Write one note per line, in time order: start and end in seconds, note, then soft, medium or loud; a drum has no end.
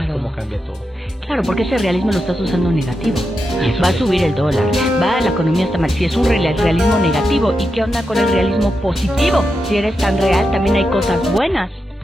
0.40 closed hi-hat soft
0.74 closed hi-hat soft
1.09 closed hi-hat soft
1.43 2.43 A#2 soft
1.43 2.46 A#3 soft
1.43 1.98 C4 soft
1.43 2.46 F4 soft
1.43 2.01 G4 medium
1.43 brush sweep soft
1.43 kick soft
1.43 snare soft
1.77 kick soft
1.77 snare soft
1.77 hi-hat pedal soft
1.95 2.05 A#5 soft
2.00 2.46 C4 soft
2.00 2.46 D4 soft
2.00 2.47 G4 soft
2.00 2.15 G5 soft
2.11 2.28 D#5 soft
2.11 kick soft
2.11 snare soft
2.21 2.35 D5 soft
2.29 2.40 C5 soft
2.37 2.49 A#4 soft
2.44 3.48 A#2 soft
2.44 3.48 F3 soft
2.44 3.48 G#3 soft
2.44 3.48 C4 soft
2.44 brush sweep soft
2.44 kick soft
2.44 snare soft
2.48 3.50 D#4 soft
2.48 3.50 G4 medium
2.81 hi-hat pedal soft
2.92 high tom soft
2.99 3.48 D#3 soft
2.99 3.48 A#3 soft
2.99 3.03 G#4 soft
3.03 3.49 D4 soft
3.03 3.49 F4 soft
3.03 3.49 G#4 soft
3.03 3.17 A#4 soft
3.03 high tom medium
3.14 3.29 C5 soft
3.14 snare soft
3.23 3.37 D5 soft
3.31 3.42 D#5 soft
3.37 kick medium
3.37 crash medium
3.42 3.53 F5 soft
3.49 3.82 D#2 medium
3.49 4.01 G3 medium
3.49 4.01 C4 medium
3.49 4.01 F4 medium
3.49 4.02 A#4 medium
3.49 brush sweep soft
3.49 kick soft
3.49 snare soft
3.83 4.03 F2 medium
3.83 kick soft
3.83 snare medium
3.83 hi-hat pedal medium
4.05 4.37 G3 medium
4.05 4.37 G4 medium
4.05 muted upright bass stroke soft
4.05 snare soft
4.17 4.50 G2 medium
4.17 kick soft
4.17 snare soft
4.51 4.84 F#2 medium
4.51 4.73 G#3 medium
4.51 4.71 A#3 medium
4.51 4.71 D#4 soft
4.51 4.71 G#4 soft
4.51 4.73 G#4 medium
4.51 4.72 C5 medium
4.51 brush sweep soft
4.51 kick soft
4.51 snare soft
4.73 5.06 C5 loud
4.73 snare medium
4.73 ride medium
4.77 5.07 C4 medium
4.85 5.06 E2 medium
4.85 hi-hat pedal soft
5.08 5.40 A#3 medium
5.08 5.41 A#4 medium
5.08 muted upright bass stroke soft
5.20 5.53 D#2 medium
5.20 5.53 A#3 medium
5.20 5.54 D#4 medium
5.20 5.54 G#4 soft
5.20 5.55 C5 medium
5.20 kick soft
5.20 snare soft
5.54 5.74 F2 medium
5.54 5.74 A#3 medium
5.54 5.74 D#4 soft
5.54 5.75 G#4 soft
5.54 5.75 C5 medium
5.54 brush sweep soft
5.54 kick soft
5.54 snare soft
5.76 muted upright bass stroke soft
5.88 6.21 D2 medium
5.88 kick soft
5.88 snare medium
5.88 hi-hat pedal soft
6.10 6.43 G3 medium
6.10 6.43 G4 medium
6.10 snare soft
6.22 6.55 C2 medium
6.22 6.56 A#3 medium
6.22 6.57 D#4 medium
6.22 6.57 G#4 medium
6.22 6.57 C5 medium
6.22 kick soft
6.22 snare soft
6.56 6.89 A#1 medium
6.56 6.67 G#3 medium
6.56 6.68 G#4 medium
6.56 brush sweep soft
6.56 kick soft
6.56 snare soft
6.78 7.10 A#3 medium
6.78 7.11 A#4 loud
6.78 kick medium
6.78 ride medium
6.90 7.23 F2 medium
6.90 7.10 C4 medium
6.90 7.11 F4 medium
6.90 7.12 A#4 medium
6.90 7.12 D5 medium
6.90 hi-hat pedal medium
7.12 7.45 G#3 medium
7.12 7.45 G#4 medium
7.12 snare soft
7.24 7.57 D2 medium
7.24 kick soft
7.24 snare soft
7.47 7.58 C4 medium
7.47 7.58 F4 medium
7.47 7.58 A#4 medium
7.47 7.59 C5 medium
7.58 7.92 D#2 medium
7.58 brush sweep soft
7.58 kick soft
7.58 snare soft
7.92 8.25 D2 medium
7.92 kick soft
7.92 snare medium
7.92 hi-hat pedal medium
8.14 8.47 A#3 medium
8.14 8.47 C4 medium
8.14 8.48 F4 medium
8.14 8.47 A#4 loud
8.14 8.48 A#4 medium
8.14 8.48 D5 medium
8.14 snare soft
8.26 8.60 F2 medium
8.26 kick soft
8.26 snare soft
8.49 8.60 C4 medium
8.49 8.61 F4 medium
8.49 8.61 A#4 medium
8.49 8.61 D5 medium
8.49 kick soft
8.61 8.82 A#1 medium
8.61 brush sweep soft
8.61 kick soft
8.61 snare soft
8.83 muted upright bass stroke soft
8.95 9.27 C2 medium
8.95 kick soft
8.95 snare medium
8.95 hi-hat pedal soft
9.08 9.18 C#4 medium
9.08 9.20 C#5 medium
9.17 9.49 C4 medium
9.17 9.52 D4 medium
9.17 9.50 F4 medium
9.17 9.50 A#4 medium
9.17 9.52 D5 loud
9.17 9.51 D5 medium
9.17 kick medium
9.17 ride medium
9.28 9.62 D2 medium
9.52 9.63 C4 medium
9.52 9.63 F4 medium
9.52 9.64 A#4 medium
9.52 9.64 F5 medium
9.64 9.97 D#2 medium
9.64 brush sweep soft
9.64 kick soft
9.64 snare soft
9.98 10.31 C2 medium
9.98 10.19 D#4 medium
9.98 10.19 G#4 medium
9.98 10.19 D5 medium
9.98 10.20 F5 medium
9.98 kick soft
9.98 snare medium
9.98 hi-hat pedal soft
10.20 10.70 G3 medium
10.20 10.68 G4 medium
10.20 snare soft
10.32 10.65 D2 medium
10.32 10.52 C4 medium
10.32 10.52 F4 medium
10.32 10.53 A#4 soft
10.32 10.53 F5 medium
10.32 kick soft
10.32 snare soft
10.66 11.00 D#2 medium
10.66 10.92 A#3 medium
10.66 11.18 C4 medium
10.66 11.19 F4 medium
10.66 10.90 A#4 medium
10.66 11.19 A#4 medium
10.66 11.20 D5 medium
10.66 brush sweep soft
10.66 kick soft
10.66 snare soft
10.89 11.04 C4 medium
10.89 11.04 C5 medium
11.00 11.34 F2 medium
11.00 11.24 A#3 medium
11.00 11.24 A#4 medium
11.00 kick soft
11.00 snare medium
11.00 hi-hat pedal medium
11.21 11.38 C4 medium
11.21 11.38 F4 medium
11.21 11.38 A#4 medium
11.21 11.38 D5 medium
11.21 11.38 D#5 medium
11.21 snare soft
11.26 11.38 D#4 medium